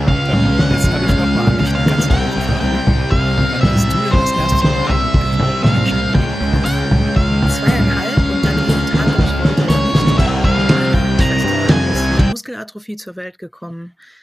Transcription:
0.07 picked electric bass C#2, distorted electric guitar C#3 G#3 C#4, lead electric guitar F5, kick, floor tom
0.33 picked electric bass C#2, distorted electric guitar G#3 C#4, mid tom
0.46 floor tom
0.59 picked electric bass C#2, distorted electric guitar C#3 G#3 C#4, lead electric guitar F#5, snare
0.71 floor tom
0.75 lead electric guitar F5
0.84 picked electric bass A#1, distorted electric guitar G#3 C#4, kick
0.90 lead electric guitar F#5
1.04 lead electric guitar F5
1.09 picked electric bass C#2, kick, floor tom
1.36 picked electric bass A#2
1.47 floor tom, mid tom
1.60 picked electric bass C#2, distorted electric guitar C#3 G#3 C#4, lead electric guitar F5, high tom
1.67 lead electric guitar G5
1.75 lead electric guitar F5
1.85 picked electric bass C#2, distorted electric guitar G#3 C#4, snare
1.99 snare
2.10 picked electric bass C2, distorted electric guitar C3 G3 C4, lead electric guitar G5, kick, floor tom, crash
2.36 picked electric bass C2, distorted electric guitar G3 C4
2.49 floor tom
2.61 picked electric bass C2, distorted electric guitar C3 G3 C4, lead electric guitar G5
2.87 picked electric bass C2, floor tom, mid tom
3.11 picked electric bass C2, lead electric guitar F5, kick
3.37 distorted electric guitar G3 C4, floor tom
3.61 picked electric bass C2, distorted electric guitar C3 G3 C4, lead electric guitar E5, snare, floor tom, mid tom
3.76 mid tom
3.88 distorted electric guitar G3 C4
4.12 picked electric bass C2, distorted electric guitar C3 G3 C4, lead electric guitar C5, kick, floor tom
4.38 picked electric bass C2, distorted electric guitar G3 C4
4.52 floor tom
4.62 picked electric bass C2, distorted electric guitar C3 G3 C4, lead electric guitar C5, snare
4.87 picked electric bass C2, lead electric guitar E5, floor tom
5.14 picked electric bass C2, kick
5.40 distorted electric guitar G3 C4, floor tom
5.63 picked electric bass C2, distorted electric guitar C3 G3 C4, lead electric guitar F5, snare, floor tom, mid tom
5.77 mid tom
5.91 picked electric bass C2, distorted electric guitar G3 C4
6.14 picked electric bass C#2, distorted electric guitar C#3 G#3 C#4, lead electric guitar G5, kick, floor tom
6.40 picked electric bass C#2, distorted electric guitar G#3 C#4
6.53 floor tom
6.65 picked electric bass C#2, distorted electric guitar C#3 G#3 C#4, lead electric guitar G5, tambourine
6.91 picked electric bass C#2, floor tom, mid tom
7.16 picked electric bass C#2, lead electric guitar F5, kick
7.42 distorted electric guitar G#3 C#4, floor tom
7.67 picked electric bass C#2, distorted electric guitar C#3 G#3 C#4, snare, floor tom, mid tom, tambourine
7.79 mid tom
7.93 distorted electric guitar G#3 C#4
8.17 picked electric bass C#2, distorted electric guitar C#3 G#3 C#4, kick, snare
8.43 picked electric bass C#2, distorted electric guitar G#3 C#4, snare
8.56 snare
8.68 picked electric bass C#2, distorted electric guitar C#3 G#3 C#4, snare, tambourine
8.93 picked electric bass C#2, snare
9.07 snare
9.19 picked electric bass C#2, kick, snare
9.44 distorted electric guitar G#3 C#4, snare
9.58 snare
9.68 picked electric bass C#2, distorted electric guitar C#3 G#3 C#4, lead electric guitar C#5, snare, tambourine
9.93 picked electric bass A#1, distorted electric guitar G#3 C#4, snare
10.07 snare
10.18 picked electric bass C2, distorted electric guitar C3 G3 C4, lead electric guitar E5, kick, crash
10.43 picked electric bass C2, distorted electric guitar G3 C4, lead electric guitar F5, kick
10.58 snare
10.69 distorted electric guitar C3 G3 C4, picked electric bass C3, snare, ride bell
10.94 picked electric bass C2, lead electric guitar G5, kick
11.19 picked electric bass C2, lead electric guitar A#5, kick, ride bell
11.44 picked electric bass G2, distorted electric guitar G3 C4
11.68 picked electric bass F2, distorted electric guitar C3 G3 C4, lead electric guitar G#5, snare, ride bell
11.93 picked electric bass C2, distorted electric guitar G3 C4
12.19 picked electric bass C2, distorted electric guitar C3 G3 C4, lead electric guitar G5, kick, ride bell

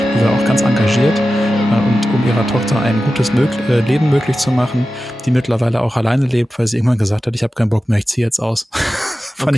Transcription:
Already playing: distorted electric guitar C#2 G#2 C#3, lead electric guitar C#5
0.76 distorted electric guitar C#2 G#2 C#3
2.24 distorted electric guitar C#2 G#2 C#3
2.57 lead electric guitar B4
3.13 distorted electric guitar C#2 G#2 C#3
3.43 lead electric guitar C#5
3.89 lead electric guitar F#5
4.02 distorted electric guitar C#2 G#2 C#3
4.61 distorted electric guitar C#2 G#2 C#3, lead electric guitar E5
5.51 distorted electric guitar C#2 G#2 C#3
6.41 distorted electric guitar C#2 G#2 C#3

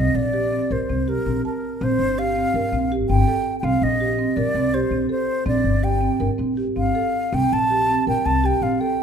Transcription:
Already playing: upright bass C2, marimba C4, flute D#5
0.14 upright bass A#1, flute D5
0.33 marimba G4
0.52 marimba C4
0.71 upright bass A#1, marimba A#4, flute C5
0.89 upright bass C2, marimba C4
1.00 flute C5
1.08 marimba G4, flute A#4
1.16 upright bass A#1
1.26 upright bass A#1, marimba C4
1.45 flute A#4, marimba A5
1.81 upright bass A#1, marimba C4, flute C5
1.99 upright bass G1
2.18 marimba G4, flute F5
2.36 marimba C4
2.54 upright bass G1, marimba A#4
2.72 upright bass A#1, marimba C4
2.92 marimba G4
3.00 upright bass G1
3.09 upright bass G1, marimba C4, flute G5
3.28 marimba A4
3.60 upright bass C2, marimba C4, flute G5
3.64 flute F5
3.82 upright bass A#1, flute D#5
4.00 marimba G4
4.19 marimba C4
4.36 upright bass A#1, marimba A#4, flute D5
4.54 upright bass C2, marimba C4
4.74 marimba G4, flute C5
4.82 upright bass A#1
4.91 upright bass A#1, marimba C4
5.09 marimba A4, flute C5
5.46 upright bass A#1, marimba C4, flute D5
5.64 upright bass G1
5.83 marimba G4, flute G5
6.01 marimba C4
6.20 upright bass G1, marimba A#4
6.38 upright bass A#1, marimba C4
6.57 marimba G4
6.66 upright bass G1
6.76 upright bass G1, marimba C4, flute F5
6.95 marimba A4
7.33 upright bass C2, marimba C4, flute G5
7.52 upright bass A#1, flute A5
7.70 marimba G4
7.89 marimba C4
8.07 upright bass A#1, marimba A#4, flute G5
8.26 upright bass C2, marimba C4, flute A5
8.44 marimba G4, flute G5
8.53 upright bass A#1
8.62 upright bass A#1, marimba C4, flute F5
8.80 marimba A4, flute G5

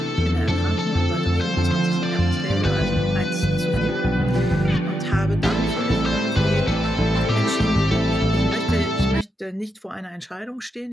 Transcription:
Already playing: analog synth pad C3 E3 A3 D4 E4, grand piano E3 A3 B3 C4 A4, lead electric guitar A4
0.17 slap bass E2
0.48 slap bass F2, analog synth pad D3 F3 C4 F4, grand piano F3 C4 D4 A4, lead electric guitar A4
0.79 lead electric guitar A4
0.94 slap bass F2, grand piano F3 C4 D4 A4
1.26 slap bass F2
1.41 lead electric guitar C5
1.56 slap bass F2, grand piano F3 C4 D4 A4
1.71 slap bass F3, lead electric guitar C5
2.03 lead electric guitar D5
2.18 slap bass F2
2.49 slap bass G2
2.64 slap bass G1, analog synth pad D3 G3 B3, grand piano F3 B3 D4 G4, lead electric guitar B4
2.80 slap bass F#1
2.96 slap bass G1
3.42 slap bass G1
3.73 slap bass A1
3.88 grand piano F3 B3 D4 G4
4.04 slap bass B1
4.19 slap bass B1
4.34 grand piano F3 B3 D4 G4
4.50 slap bass G1
5.12 slap bass G#1
5.42 slap bass A1, distorted electric guitar A2 E3 A3, horn section C3 A3 E4, grand piano G3 C4 E4 A4, analog synth pad C4 G4 E5 A5, lead electric guitar A4
5.74 horn section E3 C4 G4
5.89 slap bass A1, grand piano G3 C4 E4 A4
6.05 distorted electric guitar A2 E3 A3, horn section E3 C4 A4, lead electric guitar C5
6.36 slap bass G1, horn section E3 C4 G4, lead electric guitar B4
6.66 slap bass A1, distorted electric guitar A2 E3, horn section E3 C4 G4, lead electric guitar A4
6.70 distorted electric guitar A3
6.82 horn section E3 C4 A4
6.97 slap bass A1, grand piano G3 C4 E4 A4
7.13 horn section E3 C4 A4
7.29 slap bass A2, lead electric guitar G4
7.43 grand piano G3 C4 E4 A4, horn section A3 G4 C5
7.60 slap bass A1, lead electric guitar G4
7.75 slap bass G#1
7.90 slap bass A1, distorted electric guitar A2 E3 A3, grand piano G3 C4 E4 A4, lead electric guitar A4
8.21 slap bass A1
8.36 grand piano G3 C4 E4 A4
8.52 distorted electric guitar A2 E3 A3, lead electric guitar A4
8.68 slap bass E2
8.99 slap bass C2
9.13 distorted electric guitar A2 E3, violin section E4
9.17 distorted electric guitar A3

